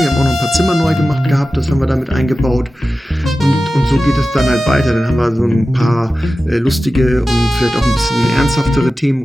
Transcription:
0.00 trumpet F5
0.11 fingered electric bass D#2, clean electric guitar C#3
0.54 fingered electric bass D#2, clean electric guitar D#3
0.83 fingered electric bass G2
0.97 clean electric guitar C#3
1.12 fingered electric bass C3
1.26 clean electric guitar D#3
1.53 fingered electric bass D#2
1.68 clean electric guitar F3
1.81 fingered electric bass D#2
2.11 fingered electric bass D#2, clean electric guitar G3
2.39 fingered electric bass A#1, clean electric guitar C#3
2.82 fingered electric bass A#1, muted clean electric guitar stroke
3.10 fingered electric bass D#2
3.24 clean electric guitar C#3, trumpet C5
3.39 fingered electric bass G2, trumpet A#4
3.53 clean electric guitar D#3
3.82 fingered electric bass A#1
3.96 clean electric guitar F3, trumpet C#5
4.11 fingered electric bass A#1
4.38 fingered electric bass A#1, clean electric guitar G3, trumpet D#5
4.66 fingered electric bass D#2, clean electric guitar C#3
5.09 fingered electric bass D#2, clean electric guitar D#3
5.39 fingered electric bass G2
5.52 clean electric guitar C#3
5.67 fingered electric bass C3
5.80 clean electric guitar D#3
6.10 fingered electric bass D#2
6.23 clean electric guitar F3
6.39 fingered electric bass D#2
6.67 fingered electric bass D#2, clean electric guitar G3
6.95 fingered electric bass A#1, clean electric guitar C#3
7.12 fingered electric bass A#1
7.27 trumpet G#4
7.68 muted fingered electric bass stroke
7.81 fingered electric bass G#1, trumpet C#5
7.96 trumpet A#4
8.23 fingered electric bass A#2, clean electric guitar F3
8.37 fingered electric bass A#1, clean electric guitar C#3
8.65 fingered electric bass A#1, clean electric guitar C#3
8.81 clean electric guitar F3

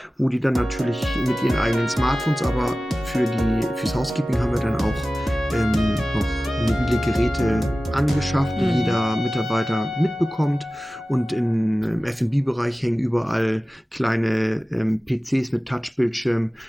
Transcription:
0.55 grand piano C#4 F#4 A#4 C#5, kick, closed hi-hat
0.79 grand piano C#4 F#4 A#4 D#5, closed hi-hat
1.02 grand piano C#4 F#4 A#4 C#5, trumpet C#5, kick, closed hi-hat
1.26 grand piano C#4 F#4 A#4 C#5, trumpet B4, closed hi-hat
1.37 closed hi-hat
1.49 grand piano C#4 F#4 A#4 D#5, trumpet C#5, kick, closed hi-hat
1.73 grand piano C#4 F#4 A#4 D#5, trumpet A#4, closed hi-hat
1.96 grand piano C#4 F#4 A#4 D#5, trumpet G#4, kick, closed hi-hat
2.20 grand piano C#4 F#4 A#4 D#5, closed hi-hat
2.44 grand piano C#4 F#4 A#4 C#5, trumpet F#4, kick, closed hi-hat
2.67 grand piano C#4 F#4 A#4 C#5, closed hi-hat
2.91 grand piano C#4 F#4 A#4 C#5, kick, snare, closed hi-hat
3.14 grand piano C#4 F#4 A#4 C#5, closed hi-hat
3.26 closed hi-hat
3.38 grand piano C#4 F#4 A#4 C#5, kick, closed hi-hat
3.62 grand piano C#4 F#4 A#4 C#5 A#5, closed hi-hat
3.85 grand piano C#4 F#4 A#4 D#5 F#5, kick, snare, closed hi-hat
4.09 grand piano C#4 F#4 A#4 D#5, snare, closed hi-hat
4.32 fingered electric bass C#2, grand piano C#3 C#4 F4 G#4 C#5, kick, closed hi-hat
4.56 grand piano C#4 F4 G#4 C#5, closed hi-hat
4.79 fingered electric bass C#2, grand piano C#4 F4 B4, trumpet C#5, kick, snare, closed hi-hat
5.03 grand piano C#4 F4 G#4 C#5, trumpet B4, closed hi-hat
5.15 closed hi-hat
5.26 fingered electric bass C#2, grand piano C#4 F4 G#4 C#5, trumpet C#5, kick, closed hi-hat
5.50 grand piano C#4 F4 G#4 C#5, trumpet F5, closed hi-hat
5.73 fingered electric bass F2, grand piano C#4 F4 G#4 C#5, trumpet D#5, kick, snare, closed hi-hat
5.97 fingered electric bass B1, grand piano C#4 F4 G#4 D#5, trumpet C#5, snare, closed hi-hat
6.21 fingered electric bass C#2, grand piano C#3 C#4 F4 G#4 A#4, trumpet C#5, kick, closed hi-hat
6.45 grand piano C#4 F4 G#4 A#4, trumpet D#5, closed hi-hat
6.68 fingered electric bass C#2, grand piano C#4 F4 G#4 D#5, trumpet F5, kick, snare, closed hi-hat
6.92 grand piano C#4 F4 G#4 C#5, closed hi-hat
7.03 closed hi-hat
7.15 fingered electric bass C#2, grand piano C#4 F4 G#4 C#5, kick, snare, closed hi-hat
7.39 grand piano C#4 F4 G#4 C#5, closed hi-hat, high tom
7.50 high tom
7.62 grand piano C#4 F4 G#4 C#5, kick, closed hi-hat, mid tom
7.85 fingered electric bass F1, grand piano C#4 F4 G#4 C#5, closed hi-hat, floor tom
7.98 closed hi-hat, floor tom
8.09 fingered electric bass F#1, grand piano F#2 C#4 F#4 A#4, trumpet F#5, snare, clap
8.13 grand piano C#5

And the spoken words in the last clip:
wo die dann natürlich mit ihren eigenen Smartphones, aber für die fürs Housekeeping haben wir dann auch ähm, noch mobile Geräte angeschafft, die mhm. jeder Mitarbeiter mitbekommt. Und in, im F&B-Bereich hängen überall kleine ähm, PCs mit Touchbildschirm,